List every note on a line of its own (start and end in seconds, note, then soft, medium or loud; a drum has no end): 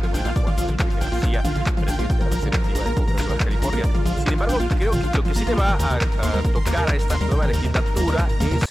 0.00 5.54 D3 medium
0.00 5.54 F3 medium
0.00 0.07 F3 loud
0.00 2.06 A#3 medium
0.00 5.54 F4 medium
0.00 0.11 F4 medium
0.00 0.11 F5 medium
0.00 closed hi-hat soft
0.00 shaker soft
0.14 0.23 A#1 medium
0.14 0.21 D4 loud
0.14 0.22 G5 medium
0.14 0.22 G6 medium
0.14 open hi-hat medium
0.14 shaker medium
0.25 0.34 A#1 medium
0.25 0.32 A#3 medium
0.25 0.33 F4 medium
0.25 0.33 F5 medium
0.25 closed hi-hat soft
0.25 shaker soft
0.36 0.43 A#2 loud
0.36 0.44 D5 loud
0.36 0.44 D6 loud
0.36 kick loud
0.36 closed hi-hat medium
0.36 shaker medium
0.47 0.51 A#2 medium
0.47 0.55 F4 medium
0.47 0.55 F5 medium
0.47 closed hi-hat soft
0.47 mid tom medium
0.47 shaker soft
0.58 0.67 A#1 medium
0.58 0.64 F3 medium
0.58 0.65 F4 medium
0.58 0.65 F5 medium
0.58 open hi-hat loud
0.58 shaker loud
0.68 0.77 A#1 medium
0.68 0.75 D3 medium
0.68 closed hi-hat soft
0.68 shaker soft
0.79 0.90 F3 medium
0.79 0.87 F4 medium
0.79 0.87 F5 medium
0.79 kick loud
0.79 clap loud
0.79 closed hi-hat medium
0.79 shaker medium
0.90 0.94 F3 medium
0.90 0.98 F4 medium
0.90 0.98 F5 medium
0.90 closed hi-hat soft
0.90 shaker soft
1.01 1.10 A#1 medium
1.01 1.08 D4 loud
1.01 1.09 G5 loud
1.01 1.09 G6 medium
1.01 open hi-hat medium
1.01 shaker medium
1.12 1.21 A#1 medium
1.12 1.19 A#3 medium
1.12 1.20 F4 medium
1.12 1.20 F5 medium
1.12 closed hi-hat soft
1.12 shaker soft
1.23 1.30 D4 medium
1.23 1.31 F4 medium
1.23 1.31 F5 medium
1.23 kick loud
1.23 clap medium
1.23 closed hi-hat medium
1.23 shaker medium
1.33 1.38 A#2 medium
1.33 1.41 G5 medium
1.33 1.41 G6 loud
1.33 closed hi-hat soft
1.33 shaker soft
1.45 1.54 A#1 loud
1.45 1.51 D4 loud
1.45 1.52 F4 medium
1.45 1.52 F5 medium
1.45 open hi-hat loud
1.45 mid tom medium
1.45 shaker loud
1.55 1.64 A#1 medium
1.55 1.62 D3 medium
1.55 1.63 F4 medium
1.55 1.63 F5 medium
1.55 closed hi-hat soft
1.55 shaker soft
1.66 1.77 F3 medium
1.66 kick loud
1.66 clap loud
1.66 closed hi-hat medium
1.66 shaker medium
1.77 1.81 F3 loud
1.77 1.85 F4 medium
1.77 1.85 F5 medium
1.77 closed hi-hat soft
1.77 mid tom medium
1.77 shaker soft
1.88 1.97 A#1 medium
1.88 1.95 D4 loud
1.88 1.96 G5 medium
1.88 1.96 G6 medium
1.88 open hi-hat loud
1.88 shaker medium
1.99 2.08 A#1 medium
1.99 2.06 A#3 medium
1.99 2.07 F4 medium
1.99 2.07 F5 medium
1.99 closed hi-hat soft
1.99 shaker soft
2.10 2.17 A#2 loud
2.10 5.54 G#3 medium
2.10 2.17 G5 loud
2.10 2.18 G6 loud
2.10 kick loud
2.10 closed hi-hat medium
2.10 shaker medium
2.21 2.25 A#2 medium
2.21 2.28 A#4 medium
2.21 2.29 A#5 medium
2.21 closed hi-hat soft
2.21 mid tom medium
2.21 shaker soft
2.31 2.40 A#1 medium
2.31 2.38 F3 medium
2.31 2.39 A#4 medium
2.31 2.39 A#5 medium
2.31 open hi-hat loud
2.31 shaker medium
2.42 2.51 A#1 medium
2.42 2.49 D3 medium
2.42 closed hi-hat soft
2.42 shaker soft
2.53 2.63 F3 medium
2.53 2.61 A#4 medium
2.53 2.61 A#5 medium
2.53 kick loud
2.53 clap loud
2.53 closed hi-hat medium
2.53 shaker medium
2.64 2.68 F3 medium
2.64 2.72 A#4 medium
2.64 2.72 A#5 medium
2.64 closed hi-hat soft
2.64 shaker soft
2.75 2.84 A#1 loud
2.75 2.82 D4 loud
2.75 2.83 A#5 loud
2.75 2.83 A#6 loud
2.75 open hi-hat loud
2.75 shaker medium
2.86 2.95 A#1 medium
2.86 2.93 A#3 medium
2.86 2.94 A#4 medium
2.86 2.94 A#5 medium
2.86 shaker soft
2.97 3.04 D4 medium
2.97 3.04 A#4 medium
2.97 3.04 A#5 medium
2.97 kick loud
2.97 closed hi-hat medium
2.97 shaker medium
3.07 3.12 A#2 medium
3.07 3.15 A#5 loud
3.07 3.15 A#6 medium
3.07 closed hi-hat soft
3.07 mid tom medium
3.07 shaker soft
3.18 3.27 A#1 medium
3.18 3.25 D4 loud
3.18 3.26 A#4 medium
3.18 3.26 A#5 medium
3.18 clap medium
3.18 open hi-hat loud
3.18 shaker loud
3.29 3.38 A#1 medium
3.29 3.36 D3 medium
3.29 3.37 A#4 medium
3.29 3.37 A#5 medium
3.29 closed hi-hat soft
3.29 shaker soft
3.40 3.50 F3 medium
3.40 kick loud
3.40 clap loud
3.40 closed hi-hat medium
3.40 shaker medium
3.51 3.55 F3 loud
3.51 3.59 A#4 medium
3.51 3.59 A#5 medium
3.51 closed hi-hat soft
3.51 shaker soft
3.62 3.71 A#1 loud
3.62 3.69 D4 loud
3.62 3.70 A#5 medium
3.62 3.70 A#6 medium
3.62 open hi-hat loud
3.62 shaker loud
3.72 3.82 A#1 medium
3.72 3.80 A#3 medium
3.72 3.81 A#4 medium
3.72 3.81 A#5 medium
3.72 closed hi-hat soft
3.72 shaker soft
3.83 3.91 A#2 loud
3.83 3.91 D5 loud
3.83 3.91 D6 loud
3.83 kick loud
3.83 closed hi-hat medium
3.83 shaker medium
3.94 3.99 A#2 medium
3.94 4.02 F4 medium
3.94 4.02 F5 medium
3.94 closed hi-hat soft
3.94 mid tom medium
3.94 shaker soft
4.05 4.14 A#1 medium
4.05 4.12 F3 medium
4.05 4.13 F4 medium
4.05 4.13 F5 medium
4.05 open hi-hat loud
4.05 shaker loud
4.16 4.25 A#1 medium
4.16 4.23 D3 medium
4.16 closed hi-hat soft
4.16 shaker soft
4.27 4.37 F3 medium
4.27 4.35 F4 medium
4.27 4.35 F5 medium
4.27 kick loud
4.27 clap loud
4.27 closed hi-hat medium
4.27 shaker medium
4.38 4.42 F3 medium
4.38 4.46 F4 medium
4.38 4.46 F5 medium
4.38 closed hi-hat soft
4.38 shaker soft
4.49 4.58 A#1 medium
4.49 4.56 D4 loud
4.49 4.57 G5 loud
4.49 4.57 G6 medium
4.49 open hi-hat loud
4.49 shaker loud
4.60 4.69 A#1 medium
4.60 4.67 A#3 medium
4.60 4.67 F4 medium
4.60 4.68 F5 medium
4.60 closed hi-hat soft
4.60 shaker soft
4.71 4.77 D4 medium
4.71 4.78 F4 medium
4.71 4.78 F5 medium
4.71 kick loud
4.71 clap medium
4.71 closed hi-hat medium
4.71 shaker soft
4.81 4.86 A#2 medium
4.81 4.89 G5 medium
4.81 4.89 G6 medium
4.81 closed hi-hat soft
4.81 shaker soft
4.92 5.01 A#1 medium
4.92 4.99 A#2 loud
4.92 5.00 F4 medium
4.92 5.00 F5 medium
4.92 open hi-hat loud
4.92 mid tom medium
4.92 shaker loud
5.03 5.12 A#1 medium
5.03 5.07 D4 loud
5.03 5.11 F4 medium
5.03 5.11 F5 medium
5.03 closed hi-hat soft
5.03 shaker soft
5.13 5.18 F3 medium
5.13 kick loud
5.13 clap loud
5.13 closed hi-hat medium
5.13 shaker medium
5.25 5.32 F3 medium
5.25 5.33 F4 medium
5.25 5.33 F5 medium
5.25 closed hi-hat soft
5.25 mid tom medium
5.25 shaker soft
5.36 5.45 G#1 medium
5.36 5.43 A#3 loud
5.36 5.44 A#5 medium
5.36 5.44 A#6 medium
5.36 open hi-hat loud
5.36 shaker loud
5.47 5.56 A#1 medium
5.47 5.57 A#3 loud
5.47 5.54 F4 medium
5.47 5.55 F5 medium
5.47 closed hi-hat soft
5.47 shaker soft
5.58 5.64 A#2 loud
5.58 8.66 C3 medium
5.58 8.66 G3 medium
5.58 8.66 A#3 medium
5.58 8.66 D#4 medium
5.58 5.65 G5 loud
5.58 5.65 G6 loud
5.58 kick loud
5.58 closed hi-hat medium
5.58 shaker medium
5.68 5.73 A#2 medium
5.68 5.76 A#4 medium
5.68 5.76 A#5 medium
5.68 closed hi-hat soft
5.68 mid tom medium
5.68 shaker soft
5.79 5.88 D#2 medium
5.79 5.86 D#3 medium
5.79 5.87 A#4 medium
5.79 5.87 A#5 medium
5.79 open hi-hat loud
5.79 ride medium
5.79 shaker loud
5.90 5.99 D#2 medium
5.90 5.97 C3 medium
5.90 closed hi-hat soft
5.90 shaker soft
6.01 6.09 A#4 medium
6.01 6.09 A#5 medium
6.01 kick loud
6.01 clap loud
6.01 closed hi-hat medium
6.01 shaker soft
6.12 6.16 D#3 medium
6.12 6.20 A#4 medium
6.12 6.20 A#5 medium
6.12 closed hi-hat soft
6.12 shaker soft
6.23 6.32 D#2 loud
6.23 6.30 A#3 loud
6.23 6.31 C6 loud
6.23 6.31 C7 medium
6.23 open hi-hat loud
6.23 ride medium
6.23 shaker medium
6.34 6.43 D#2 medium
6.34 6.41 G3 medium
6.34 6.41 A#4 medium
6.34 6.42 A#5 medium
6.34 closed hi-hat soft
6.34 shaker soft
6.45 6.51 A#3 medium
6.45 6.52 A#4 medium
6.45 6.52 A#5 medium
6.45 kick loud
6.45 closed hi-hat medium
6.45 shaker soft
6.55 6.60 A#2 medium
6.55 6.63 C6 medium
6.55 6.63 C7 loud
6.55 closed hi-hat soft
6.55 mid tom medium
6.55 shaker soft
6.66 6.75 D#2 medium
6.66 6.73 A#3 loud
6.66 6.74 A#4 medium
6.66 6.74 A#5 medium
6.66 clap medium
6.66 open hi-hat loud
6.66 ride medium
6.66 shaker loud
6.77 6.86 D#2 medium
6.77 6.84 C3 medium
6.77 6.85 A#4 medium
6.77 6.85 A#5 medium
6.77 closed hi-hat soft
6.77 shaker soft
6.88 6.98 D#3 medium
6.88 kick loud
6.88 clap loud
6.88 closed hi-hat medium
6.88 shaker medium
6.99 7.03 D#3 loud
6.99 7.07 A#4 medium
6.99 7.07 A#5 medium
6.99 closed hi-hat soft
6.99 shaker soft
7.10 7.19 D#2 loud
7.10 7.17 A#3 loud
7.10 7.18 C6 medium
7.10 7.18 C7 medium
7.10 open hi-hat medium
7.10 ride medium
7.10 shaker loud
7.21 7.30 D#2 medium
7.21 7.27 G3 medium
7.21 7.28 A#4 medium
7.21 7.28 A#5 medium
7.21 closed hi-hat soft
7.21 shaker soft
7.31 7.38 A#2 loud
7.31 7.39 G5 loud
7.31 7.39 G6 loud
7.31 kick loud
7.31 closed hi-hat medium
7.31 shaker soft
7.42 7.47 A#2 medium
7.42 7.50 A#4 medium
7.42 7.50 A#5 medium
7.42 closed hi-hat soft
7.42 mid tom medium
7.42 shaker soft
7.53 7.62 D#2 medium
7.53 7.60 D#3 medium
7.53 7.61 A#4 medium
7.53 7.61 A#5 medium
7.53 open hi-hat loud
7.53 ride medium
7.53 shaker medium
7.64 7.73 D#2 medium
7.64 7.71 C3 medium
7.64 closed hi-hat soft
7.64 shaker soft
7.75 7.85 D#3 medium
7.75 7.83 A#4 medium
7.75 7.83 A#5 medium
7.75 kick loud
7.75 clap loud
7.75 closed hi-hat medium
7.75 shaker soft
7.86 7.90 D#3 medium
7.86 7.94 A#4 medium
7.86 7.94 A#5 medium
7.86 closed hi-hat soft
7.86 shaker soft
7.96 8.06 D#2 loud
7.96 8.04 A#3 loud
7.96 8.04 A#5 loud
7.96 8.04 A#6 loud
7.96 open hi-hat medium
7.96 ride medium
7.96 shaker medium
8.07 8.17 D#2 medium
8.07 8.14 G3 medium
8.07 8.15 A#4 medium
8.07 8.15 A#5 medium
8.07 closed hi-hat soft
8.07 shaker soft
8.18 8.25 A#3 medium
8.18 8.26 A#4 medium
8.18 8.26 A#5 medium
8.18 kick loud
8.18 clap medium
8.18 closed hi-hat medium
8.18 shaker medium
8.29 8.33 A#2 medium
8.29 8.37 A#5 medium
8.29 8.37 A#6 loud
8.29 closed hi-hat soft
8.29 shaker soft
8.40 8.49 D#2 loud
8.40 8.47 A#3 loud
8.40 8.48 A#4 medium
8.40 8.48 A#5 medium
8.40 open hi-hat loud
8.40 mid tom medium
8.40 ride medium
8.40 shaker medium
8.51 8.60 D#2 medium
8.51 8.58 C3 medium
8.51 8.59 A#4 medium
8.51 8.59 A#5 medium
8.51 closed hi-hat soft
8.51 shaker soft
8.62 8.66 D#3 medium
8.62 kick loud
8.62 clap loud
8.62 closed hi-hat medium
8.62 shaker medium